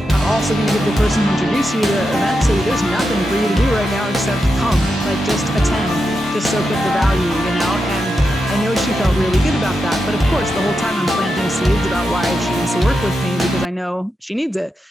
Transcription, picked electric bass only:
0.09 0.29 G1 loud
0.38 0.58 G1 loud
0.67 0.87 C#2 medium
0.97 1.16 D1 medium
1.26 1.65 D1 medium
1.84 2.03 D1 medium
2.12 2.32 D1 medium
2.41 2.61 A#1 loud
2.70 2.90 A#1 loud
2.99 3.38 A#1 loud
3.57 3.96 C2 loud
4.15 4.34 C2 medium
4.43 4.62 C2 loud
4.72 4.91 G1 loud
5.01 5.20 G1 loud
5.30 5.49 C2 medium
5.58 5.78 D1 medium
5.87 6.26 D1 loud
6.45 6.64 D1 medium
6.74 6.93 D1 medium
7.02 7.22 A#1 loud
7.31 7.51 A#1 medium
7.60 7.99 A#1 medium
8.18 8.57 C2 loud
8.75 8.95 C2 medium
9.04 9.24 C2 medium
9.33 9.53 G1 loud
9.63 9.82 G1 loud
9.92 10.11 G1 medium
10.20 10.40 D1 medium
10.49 10.89 D1 loud
11.07 11.27 D1 medium
11.36 11.65 D1 medium
11.65 11.85 A#1 medium
11.94 12.14 A#1 medium
12.23 12.63 B1 medium
12.82 13.21 C2 loud
13.41 13.60 C2 medium

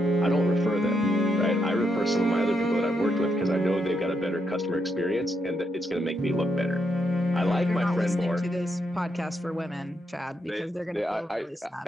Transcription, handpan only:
0.00 0.99 G#3 medium
0.06 0.25 G#4 medium
0.26 0.45 C#4 medium
0.45 0.84 G#4 soft
0.83 1.03 A#3 medium
1.03 3.38 F#3 medium
1.03 1.42 C#4 medium
1.42 1.81 A#4 medium
1.81 2.01 C#4 medium
2.01 2.20 G#4 medium
2.20 2.60 C#4 medium
2.60 3.01 A#4 medium
3.01 3.22 C#4 medium
3.22 3.43 G#4 medium
3.42 6.15 F#3 medium
3.42 3.85 C#4 medium
3.85 4.07 A#4 medium
4.08 4.52 C#4 soft
4.52 4.74 A#4 soft
4.74 4.97 C#4 medium
4.98 5.21 A#4 soft
5.22 5.45 C#4 soft
5.46 5.95 A#4 soft
5.96 6.20 A#3 medium
6.19 9.75 C#3 medium
6.19 9.78 C#4 soft
6.25 9.82 F4 soft
6.29 9.86 G#4 soft
6.29 9.90 C#5 soft

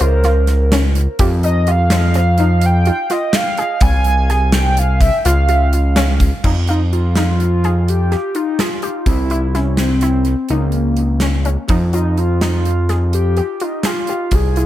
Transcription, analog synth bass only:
0.01 1.08 C#2 medium
1.19 2.91 F2 loud
3.81 5.10 C2 medium
5.25 6.32 C#2 medium
6.44 8.16 F2 loud
9.06 10.35 C2 loud
10.50 11.57 C#2 medium
11.69 13.41 F2 loud
14.32 14.66 C2 medium

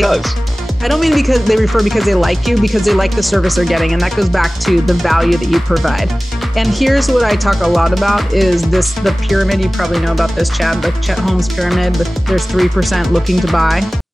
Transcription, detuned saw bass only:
0.14 0.21 A#1 medium
0.47 0.54 A#1 loud
0.58 0.65 A#1 medium
0.80 0.87 A#1 medium
1.02 1.09 A#1 medium
1.35 1.42 A#1 loud
1.46 1.53 A#1 medium
1.69 1.75 A#2 medium
1.91 1.97 A#1 medium
2.23 2.30 A#1 medium
2.35 2.41 A#1 medium
2.57 2.63 A#2 medium
2.79 2.85 G#1 medium
3.12 3.19 A#1 loud
3.23 3.30 A#1 medium
3.45 3.52 A#1 medium
3.67 3.74 A#1 medium
4.00 4.07 A#1 medium
4.11 4.18 A#1 medium
4.33 4.40 A#1 medium
4.55 4.62 A#1 medium
4.88 4.95 A#1 loud
4.99 5.06 A#1 medium
5.21 5.28 A#2 medium
5.44 5.50 A#1 medium
5.76 5.83 A#1 loud
5.88 5.94 A#1 medium
6.10 6.16 A#2 medium
6.32 6.38 A#1 medium
6.65 6.72 A#2 medium
6.76 6.83 G#1 medium
6.98 7.05 A1 medium
7.20 7.27 A1 medium
7.53 7.60 A1 loud
7.64 7.71 A1 medium
7.86 7.93 A1 medium
8.08 8.15 A1 medium
8.41 8.48 A1 loud
8.52 8.59 A1 medium
8.74 8.81 A2 medium
8.96 9.03 A1 medium
9.29 9.36 A1 loud
9.41 9.47 A1 medium
9.63 9.69 A2 medium
9.85 9.91 G1 medium
10.18 10.24 A1 medium
10.29 10.35 A1 medium
10.51 10.58 A1 medium
10.73 10.80 A1 medium
11.06 11.13 A1 medium
11.17 11.24 A1 medium
11.39 11.46 A1 medium
11.61 11.68 A1 medium
11.94 12.01 A1 medium
12.05 12.12 A1 medium
12.27 12.34 A2 medium
12.49 12.56 A1 medium
12.82 12.89 A1 loud
12.94 13.00 A1 medium
13.16 13.22 A2 medium
13.38 13.44 G1 medium
13.70 13.77 A1 medium
13.82 13.88 A2 medium

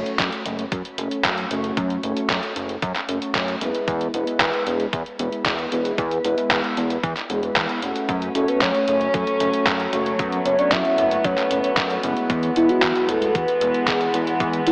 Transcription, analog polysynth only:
0.00 0.42 A3 loud
0.00 0.42 C#4 medium
0.00 0.42 F#4 medium
0.00 0.42 C#5 loud
0.46 0.64 A3 medium
0.46 0.64 C#4 medium
0.46 0.64 F#4 medium
0.98 1.48 A3 medium
0.98 1.48 C#4 medium
0.98 1.48 F#4 medium
0.98 1.48 C#5 medium
1.51 2.00 A3 loud
1.51 2.00 C#4 medium
1.51 2.00 F#4 medium
1.51 2.00 C#5 loud
2.03 2.53 A3 loud
2.03 2.53 C#4 medium
2.03 2.53 F#4 medium
2.03 2.53 C#5 loud
2.56 2.75 A3 medium
2.56 2.75 C#4 medium
2.56 2.75 F#4 medium
2.56 2.75 C#5 medium
3.09 3.58 A3 medium
3.09 3.58 C#4 medium
3.09 3.58 F#4 medium
3.09 3.58 C#5 medium
3.61 4.11 G#3 loud
3.61 4.11 B3 medium
3.61 4.11 E4 medium
3.61 4.11 B4 loud
4.14 4.63 G#3 medium
4.14 4.63 B3 medium
4.14 4.63 E4 medium
4.14 4.63 B4 loud
4.67 4.85 G#3 medium
4.67 4.85 B3 medium
4.67 4.85 E4 medium
4.67 4.85 B4 medium
5.19 5.69 G#3 medium
5.19 5.69 B3 medium
5.19 5.69 E4 medium
5.19 5.69 B4 medium
5.72 6.21 G#3 loud
5.72 6.21 B3 medium
5.72 6.21 E4 medium
5.72 6.21 B4 loud
6.25 6.74 G#3 loud
6.25 6.74 B3 medium
6.25 6.74 E4 medium
6.25 6.74 B4 loud
6.77 6.96 G#3 medium
6.77 6.96 B3 medium
6.77 6.96 E4 medium
6.77 6.96 B4 medium
7.30 7.40 G#3 loud
7.30 7.40 B3 medium
7.30 7.40 E4 medium
7.30 7.40 G#4 loud
7.43 7.79 G#3 medium
7.43 7.79 B3 medium
7.43 7.79 E4 medium
7.43 7.79 B4 medium
7.82 8.32 A3 medium
7.82 8.32 C#4 medium
7.82 8.32 F#4 medium
7.82 8.32 F#5 medium
8.35 8.85 A3 loud
8.35 8.84 C#4 medium
8.35 8.85 F#4 medium
8.35 8.85 C#5 loud
8.88 9.06 A3 medium
8.88 9.06 C#4 medium
8.88 9.06 F#4 medium
8.88 9.06 C#5 medium
9.40 9.90 A3 medium
9.40 9.90 C#4 medium
9.40 9.90 F#4 medium
9.40 9.90 C#5 medium
9.93 10.42 A3 loud
9.93 10.42 C#4 medium
9.93 10.42 F#4 medium
9.93 10.42 C#5 loud
10.45 10.95 A3 loud
10.45 10.95 C#4 medium
10.45 10.95 F#4 medium
10.45 10.95 C#5 loud
10.98 11.17 A3 medium
10.98 11.17 C#4 medium
10.98 11.17 F#4 medium
10.98 11.17 C#5 medium
11.51 12.00 A3 medium
11.51 12.00 C#4 medium
11.51 12.00 F#4 medium
11.51 12.00 C#5 medium
12.03 12.53 G#3 loud
12.03 12.53 B3 medium
12.03 12.53 E4 medium
12.03 12.53 B4 loud
12.56 13.06 G#3 loud
12.56 13.06 B3 medium
12.56 13.06 E4 medium
12.56 13.06 B4 loud
13.09 13.27 G#3 medium
13.09 13.27 B3 medium
13.09 13.27 E4 medium
13.09 13.27 B4 medium
13.61 14.11 G#3 medium
13.61 14.11 B3 medium
13.61 14.11 E4 medium
13.61 14.11 B4 medium
14.14 14.63 G#3 loud
14.14 14.63 B3 medium
14.14 14.63 E4 medium
14.14 14.63 B4 loud
14.67 14.71 G#3 loud
14.67 14.71 B3 medium
14.67 14.71 E4 medium
14.67 14.71 B4 loud

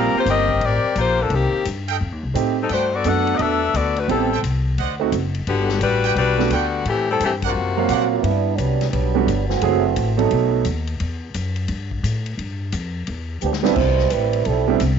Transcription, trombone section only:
7.89 8.10 C3 medium
7.89 8.10 F3 medium
7.89 8.10 A#3 medium
7.89 8.10 F#4 medium
8.12 8.23 F#3 medium
8.12 8.23 A#3 medium
8.12 8.23 C4 medium
8.12 8.23 F4 medium
8.22 8.55 G3 medium
8.22 8.55 B3 medium
8.22 8.55 D4 medium
8.22 8.58 E4 loud
8.56 8.89 F#3 medium
8.56 8.89 G3 medium
8.56 8.89 B3 medium
8.56 8.90 D4 medium
8.90 9.44 F#3 medium
8.90 9.44 G3 medium
8.90 9.44 B3 medium
8.90 9.45 D4 medium
9.48 10.18 E3 medium
9.48 10.18 A3 medium
9.48 10.18 C4 medium
9.48 10.18 F#4 loud
13.43 13.53 F3 medium
13.43 13.53 B3 medium
13.43 13.53 D4 medium
13.43 13.53 G4 medium
13.65 13.76 G3 medium
13.65 13.76 D4 medium
13.65 13.76 F4 medium
13.65 13.76 B4 medium
13.77 14.11 B2 medium
13.77 14.11 G3 medium
13.77 14.10 E4 medium
13.77 14.12 C5 loud
14.12 14.45 G3 medium
14.12 14.45 C4 medium
14.12 14.46 E4 medium
14.12 14.46 B4 loud
14.46 14.80 G3 medium
14.46 14.81 C4 medium
14.46 14.81 E4 medium
14.46 14.81 A4 medium

